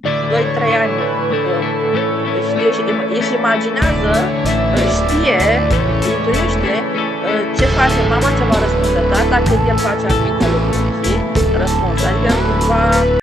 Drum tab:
CC |------|------|------|------|
HH |------|------|xxxxxx|xxx---|
SD |------|------|---o--|------|
BD |------|------|o-----|o-----|

CC |x-----|------|------|
HH |-xxxxx|xxxxxx|xxxxxx|
SD |---o--|---o--|---o--|
BD |o-----|o-o---|o-----|